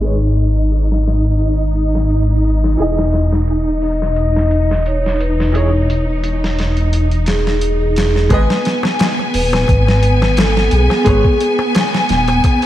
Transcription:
0.00 2.76 G#1 medium
0.00 0.17 G#3 medium
0.00 8.32 D#4 medium
0.00 0.18 G#4 medium
0.00 8.32 D#5 medium
0.00 closed hi-hat medium
0.04 0.18 B4 medium
0.04 0.19 C#5 medium
0.37 closed hi-hat medium
0.72 closed hi-hat medium
0.92 snare soft
1.06 snare soft
1.06 closed hi-hat medium
1.25 closed hi-hat soft
1.41 closed hi-hat medium
1.59 closed hi-hat soft
1.76 closed hi-hat medium
1.95 snare soft
2.09 closed hi-hat medium
2.44 closed hi-hat medium
2.64 snare soft
2.77 8.28 E1 medium
2.77 3.01 E3 medium
2.77 3.02 E4 medium
2.77 3.02 G#4 medium
2.77 3.27 D#5 medium
2.77 closed hi-hat medium
2.82 3.03 D#5 medium
2.99 snare soft
3.12 snare soft
3.12 closed hi-hat medium
3.33 snare soft
3.48 closed hi-hat medium
3.82 4.30 D#5 medium
3.82 open hi-hat medium
4.02 snare soft
4.16 closed hi-hat medium
4.36 4.82 D#5 medium
4.36 snare soft
4.51 closed hi-hat medium
4.71 snare soft
4.86 5.18 C#5 medium
4.86 closed hi-hat medium
5.06 snare soft
5.20 5.52 B4 medium
5.20 closed hi-hat medium
5.40 snare soft
5.52 5.68 E3 medium
5.52 5.69 E4 medium
5.52 5.70 G#4 medium
5.52 6.02 C#5 medium
5.52 closed hi-hat medium
5.57 5.71 C#5 medium
5.90 closed hi-hat medium
6.24 closed hi-hat medium
6.44 snare soft
6.59 snare soft
6.59 closed hi-hat medium
6.77 closed hi-hat soft
6.93 closed hi-hat medium
7.11 closed hi-hat soft
7.26 7.75 G#4 medium
7.26 snare medium
7.26 closed hi-hat medium
7.47 snare soft
7.61 closed hi-hat medium
7.80 8.26 G#4 medium
7.96 snare medium
7.96 closed hi-hat medium
8.16 snare soft
8.29 8.47 G#1 loud
8.29 8.53 G#3 medium
8.29 12.65 B3 medium
8.29 8.54 G#4 medium
8.29 8.79 B4 medium
8.29 8.55 B4 medium
8.29 12.65 G#5 medium
8.29 kick loud
8.29 closed hi-hat medium
8.29 darbuka tek medium
8.34 8.55 D#5 medium
8.50 snare medium
8.50 darbuka tek soft
8.65 snare soft
8.65 closed hi-hat medium
8.83 snare medium
8.83 darbuka tek medium
8.99 snare loud
8.99 closed hi-hat medium
8.99 darbuka tek medium
9.19 darbuka tek soft
9.34 9.65 D#1 loud
9.34 9.82 B4 loud
9.34 open hi-hat medium
9.53 snare soft
9.53 darbuka tek medium
9.68 10.69 G#1 medium
9.68 kick loud
9.68 closed hi-hat medium
9.68 darbuka tek medium
9.87 10.33 B4 medium
9.87 snare medium
9.87 darbuka tek soft
10.03 closed hi-hat medium
10.22 snare soft
10.22 darbuka tek medium
10.37 10.69 A4 medium
10.37 snare loud
10.37 closed hi-hat medium
10.37 darbuka tek medium
10.57 snare soft
10.57 darbuka tek soft
10.71 10.89 B1 medium
10.71 11.04 G#4 medium
10.71 closed hi-hat medium
10.90 snare soft
10.90 darbuka tek medium
11.04 11.23 G#1 medium
11.04 11.20 G#3 medium
11.04 11.21 G#4 medium
11.04 11.54 G#4 medium
11.04 11.22 B4 medium
11.04 kick loud
11.04 closed hi-hat medium
11.04 darbuka tek medium
11.09 11.23 C#5 medium
11.25 kick loud
11.25 darbuka tek soft
11.40 closed hi-hat medium
11.59 darbuka tek medium
11.75 snare loud
11.75 closed hi-hat medium
11.75 darbuka tek medium
11.94 snare medium
11.94 darbuka tek soft
12.09 12.41 D#1 medium
12.09 snare soft
12.09 closed hi-hat medium
12.28 closed hi-hat soft
12.28 darbuka tek medium
12.44 kick loud
12.44 closed hi-hat medium
12.44 darbuka tek medium

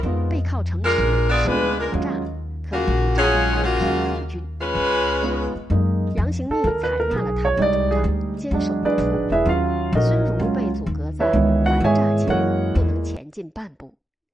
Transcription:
0.03 0.94 F2 medium
0.03 0.33 G#3 soft
0.03 0.33 B3 soft
0.03 0.33 D#4 soft
0.03 0.33 F4 medium
0.84 1.27 G#3 medium
0.84 1.27 D4 medium
0.84 1.27 F4 medium
0.84 1.28 A#4 medium
0.98 1.42 A#1 medium
1.29 1.44 B3 medium
1.29 1.45 F4 medium
1.29 1.44 G#4 medium
1.29 1.45 D5 medium
1.44 1.90 D2 medium
1.44 1.74 G#3 medium
1.44 1.78 G#3 medium
1.44 1.74 B3 medium
1.44 1.74 D4 soft
1.44 1.77 D4 medium
1.44 1.77 F4 medium
1.44 1.74 F4 medium
1.44 1.78 B4 medium
1.78 1.93 G#3 medium
1.78 1.92 D4 medium
1.78 1.93 F4 medium
1.78 1.93 A#4 medium
1.92 2.83 D#2 medium
1.92 2.21 F#3 medium
1.92 2.21 G#3 medium
1.92 2.21 C#4 medium
1.92 2.22 F4 medium
2.72 3.16 C#3 medium
2.72 3.16 A#3 medium
2.72 3.16 F4 medium
2.72 3.16 F#4 medium
2.87 3.77 A#1 medium
3.17 3.62 F#3 medium
3.17 3.62 C#4 medium
3.17 3.62 F4 medium
3.17 3.62 G#4 loud
3.33 3.62 F#3 medium
3.33 3.62 G#3 soft
3.33 3.63 C#4 soft
3.33 3.63 F4 medium
3.63 4.24 C#3 medium
3.63 4.23 A#3 medium
3.63 4.23 F4 medium
3.63 4.24 F#4 medium
3.81 4.71 D#2 medium
3.81 4.09 F#3 medium
3.81 4.10 G#3 soft
3.81 4.10 C#4 soft
3.81 4.10 F4 medium
4.59 5.50 G#3 medium
4.59 5.50 C#4 medium
4.59 5.50 F4 medium
4.59 5.50 B4 loud
4.75 5.50 C#2 medium
5.22 5.51 G#3 soft
5.22 5.51 B3 soft
5.22 5.51 D#4 soft
5.22 5.52 F4 soft
5.55 muted upright bass stroke soft
5.70 6.15 F#2 medium
5.70 6.06 G#3 soft
5.70 6.07 A#3 soft
5.70 6.07 D#4 soft
6.17 6.46 F2 medium
6.49 6.65 A4 medium
6.49 muted upright bass stroke soft
6.64 7.10 D#2 medium
6.64 6.81 A#4 medium
6.83 6.97 B4 medium
7.00 7.13 A#4 medium
7.11 7.57 B1 medium
7.16 7.44 G#4 medium
7.45 7.59 C#5 medium
7.57 8.03 C2 medium
7.57 8.33 G3 soft
7.57 8.33 G#3 soft
7.57 8.34 D#4 medium
7.62 7.91 D5 medium
7.91 8.00 G#4 medium
8.04 8.50 D2 medium
8.51 8.81 E2 medium
8.51 9.27 F#3 soft
8.51 9.28 G#3 soft
8.51 8.84 D4 medium
8.83 9.28 D4 medium
8.83 9.28 G#4 medium
8.83 9.29 B4 medium
8.83 9.28 D5 medium
8.83 muted upright bass stroke soft
8.98 9.13 B1 medium
9.13 9.29 G#1 medium
9.30 9.45 E1 medium
9.30 9.47 E4 medium
9.30 9.47 G#4 medium
9.30 9.47 B4 medium
9.30 9.47 E5 medium
9.45 9.92 D#2 medium
9.45 10.39 F#3 soft
9.45 10.39 C#4 soft
9.45 9.92 F4 medium
9.45 9.92 F5 medium
9.93 10.39 A#1 loud
9.93 10.39 D#4 medium
9.93 10.39 A#4 medium
9.93 10.38 D#5 medium
9.97 10.39 F#4 soft
10.40 10.86 C#2 medium
10.40 10.69 F#3 soft
10.40 10.69 C#4 soft
10.40 10.70 F4 soft
10.86 11.33 D#2 medium
11.20 11.64 E4 medium
11.20 11.64 B4 medium
11.20 11.64 C#5 medium
11.20 11.64 E5 medium
11.33 11.80 C#2 medium
11.33 12.26 D#3 medium
11.33 12.25 E3 soft
11.33 12.25 B3 soft
11.66 11.82 F#4 medium
11.66 11.81 F#5 medium
11.80 12.27 G#2 medium
11.80 12.27 E5 medium
11.84 12.28 G#4 medium
11.84 12.27 C#5 medium
11.84 12.27 G#5 medium
12.27 12.74 F#2 medium
12.27 13.17 E3 medium
12.27 13.17 G#3 soft
12.27 13.17 A#3 medium
12.27 12.74 F#4 medium
12.27 12.74 A#4 medium
12.27 12.73 C#5 medium
12.27 12.74 F#5 medium
12.75 13.17 E2 medium

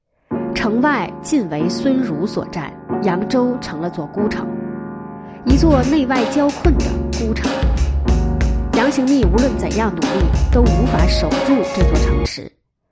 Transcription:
0.31 1.36 D#2 medium
0.31 1.36 F#3 medium
0.31 1.37 G#3 medium
0.31 1.37 A#3 medium
0.31 1.37 C#4 medium
0.35 1.38 F4 medium
1.60 2.65 D#2 medium
1.60 2.65 F#3 medium
1.60 2.66 G#3 medium
1.60 2.66 A#3 medium
1.60 2.66 C#4 medium
1.64 2.67 F4 medium
2.89 3.94 D#2 medium
2.89 3.94 F#3 medium
2.89 3.95 G#3 medium
2.89 3.95 A#3 medium
2.89 3.96 C#4 medium
2.93 3.96 F#4 medium
4.18 5.23 D#2 medium
4.18 4.27 F3 medium
4.18 5.24 G#3 medium
4.18 5.24 A#3 medium
4.18 5.24 C#4 medium
4.22 5.26 F#3 medium
4.22 5.25 F4 medium
5.47 6.52 D#2 medium
5.47 5.80 D#2 loud
5.47 6.52 F#3 medium
5.47 6.53 G#3 medium
5.47 6.53 A#3 medium
5.47 6.53 C#4 medium
5.47 kick loud
5.47 closed hi-hat medium
5.51 6.54 F4 medium
5.69 snare soft
5.83 closed hi-hat medium
6.15 snare loud
6.15 closed hi-hat medium
6.49 closed hi-hat medium
6.65 7.39 C#2 medium
6.65 kick medium
6.76 7.81 D#2 medium
6.76 7.81 F#3 medium
6.76 7.82 G#3 medium
6.76 7.82 A#3 medium
6.76 7.82 C#4 medium
6.80 7.83 F4 medium
6.80 closed hi-hat loud
7.12 closed hi-hat medium
7.44 snare loud
7.44 closed hi-hat medium
7.63 kick loud
7.76 8.05 C#2 medium
7.76 closed hi-hat medium
8.05 9.10 D#2 medium
8.05 8.38 D#2 loud
8.05 9.10 F#3 medium
8.05 9.11 G#3 medium
8.05 9.11 A#3 medium
8.05 9.12 C#4 medium
8.05 kick loud
8.05 closed hi-hat medium
8.09 9.12 F#4 loud
8.41 kick loud
8.41 closed hi-hat medium
8.73 snare loud
8.73 closed hi-hat medium
9.07 closed hi-hat medium
9.23 9.84 C#2 medium
9.23 kick medium
9.34 10.39 D#2 medium
9.34 9.43 F3 medium
9.34 10.40 G#3 medium
9.34 10.40 A#3 medium
9.34 10.41 C#4 medium
9.34 closed hi-hat loud
9.38 10.43 F#3 medium
9.38 10.41 F4 medium
9.71 closed hi-hat medium
10.02 snare loud
10.02 closed hi-hat medium
10.21 kick loud
10.33 10.63 C#2 medium
10.33 kick medium
10.33 closed hi-hat medium
10.53 kick loud
10.63 11.68 D#2 medium
10.63 10.96 D#2 loud
10.63 11.68 F#3 medium
10.63 11.69 G#3 medium
10.63 11.69 A#3 medium
10.63 11.70 C#4 medium
10.63 12.26 G#4 medium
10.63 12.26 F5 medium
10.63 10.95 F5 loud
10.63 12.26 G#5 medium
10.63 12.26 C#6 medium
10.63 kick loud
10.63 closed hi-hat medium
10.63 maracas medium
10.67 11.70 F4 loud
10.85 snare soft
10.96 11.26 D#5 medium
10.96 kick loud
10.96 closed hi-hat medium
10.96 maracas soft
11.31 11.78 C#5 medium
11.31 snare loud
11.31 closed hi-hat medium
11.31 maracas medium
11.50 high woodblock medium
11.63 open hi-hat medium
11.63 maracas medium
11.80 12.26 C#2 medium
11.80 12.26 A#4 medium
11.80 kick medium
11.80 closed hi-hat soft
11.92 12.26 D#2 medium
11.92 12.26 F#3 medium
11.92 12.26 G#3 medium
11.92 12.26 A#3 medium
11.92 12.26 C#4 medium
11.92 kick loud
11.92 closed hi-hat loud
11.92 maracas medium
11.96 12.26 F4 medium

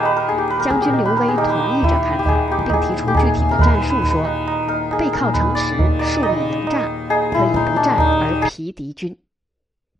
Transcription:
0.00 0.31 D#2 medium
0.00 0.87 A#2 medium
0.00 1.41 D#3 medium
0.00 0.35 G4 medium
0.00 0.11 A#4 medium
0.00 1.56 D#5 loud
0.00 tabla na medium
0.05 0.22 B4 medium
0.16 0.56 A#4 medium
0.29 2.49 D#2 medium
0.29 0.44 G#4 medium
0.38 0.76 G4 medium
0.48 0.66 B4 medium
0.48 tabla te medium
0.60 0.68 A#4 medium
0.60 tabla te medium
0.68 0.88 G#4 medium
0.68 1.11 A#4 medium
0.68 tabla ke medium
0.82 1.34 G4 medium
0.82 tabla te medium
0.87 3.02 A#2 medium
0.94 tabla tin medium
1.05 1.23 B4 medium
1.17 1.56 A#4 medium
1.28 1.44 G#4 medium
1.38 1.95 D#3 medium
1.38 2.18 G4 medium
1.38 tabla na medium
1.50 3.57 B4 medium
1.60 tabla na medium
1.83 5.31 E4 medium
1.83 tabla tin medium
1.83 tabla ge medium
1.95 3.58 D#3 medium
2.19 2.34 G4 medium
2.26 2.57 G#4 medium
2.26 tabla tin medium
2.26 tabla ge medium
2.48 4.67 D#2 medium
2.48 2.79 G4 medium
2.48 tabla na medium
2.59 tabla ke medium
2.70 3.14 G#4 medium
2.70 tabla na medium
2.70 tabla ge medium
2.92 tabla te medium
3.03 5.20 A#2 medium
3.08 3.23 G4 medium
3.15 4.92 G#4 medium
3.15 tabla na medium
3.15 tabla ge medium
3.37 tabla ge medium
3.51 3.67 A#4 medium
3.58 4.14 D#3 medium
3.58 3.68 B4 loud
3.58 tabla tin loud
3.58 tabla ge loud
3.68 3.74 B4 medium
3.75 3.82 B4 medium
3.82 3.90 B4 medium
3.90 3.98 B4 medium
3.98 4.02 B4 medium
3.98 4.08 B4 medium
4.04 tabla tin medium
4.04 tabla ge medium
4.09 4.12 B4 medium
4.09 4.74 B4 medium
4.14 5.74 D#3 medium
4.25 tabla na medium
4.48 tabla na medium
4.67 6.82 D#2 medium
4.67 5.12 A#4 medium
4.67 tabla na medium
4.91 7.10 G#4 medium
4.91 tabla na medium
5.13 5.40 A#4 medium
5.20 7.35 A#2 medium
5.34 8.06 B4 medium
5.34 tabla tin medium
5.34 tabla ge medium
5.55 5.99 D5 loud
5.74 6.29 D#3 medium
5.79 tabla tin medium
5.79 tabla ge medium
5.99 6.29 D5 loud
5.99 tabla na medium
6.23 7.40 D#5 loud
6.23 tabla na medium
6.29 7.91 D#3 medium
6.67 tabla na medium
6.82 8.50 D#2 medium
7.10 8.42 G#4 loud
7.10 tabla na medium
7.32 8.50 A#2 medium
7.32 7.62 E4 loud
7.32 tabla ke medium
7.54 7.83 D#4 loud
7.54 tabla ke medium
7.76 8.06 D4 medium
7.76 tabla te medium
7.91 8.44 D#3 medium
7.98 8.50 D#4 medium
7.98 tabla na loud
7.98 tabla ge loud
8.42 8.50 D#3 medium
8.42 8.50 G#4 loud
8.42 tabla na medium

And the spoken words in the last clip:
将军刘威同意这看法，并提出具体的战术，说：“背靠城池，树立营栅。”可以不战而疲敌军。